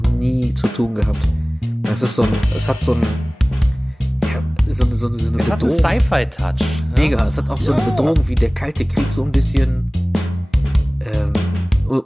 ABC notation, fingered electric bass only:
X:1
M:4/4
L:1/8
Q:"Swing" 1/4=101
K:Ab
V:1 name="Fingered electric bass" clef=bass
B,,, C,, z D,, E,, B,,2 G,,, | A,,, E,,2 C,,2 C,, E,, G,,, | A,,, E,,2 C,,2 C,, E,, C,, | D,, A,,,2 F,,,2 F,,, A,,, =A,,, |
B,,, F,,2 D,,2 D,, F,, G,,, |]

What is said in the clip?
nie zu tun gehabt. Das ist so ein, es hat so ein, ja, so eine, so eine, so eine Es hat einen Bedrohung. Sci-Fi-Touch. ne? Mega. Es hat auch so eine Ja. Bedrohung wie der Kalte Krieg so ein bisschen, ähm, oh-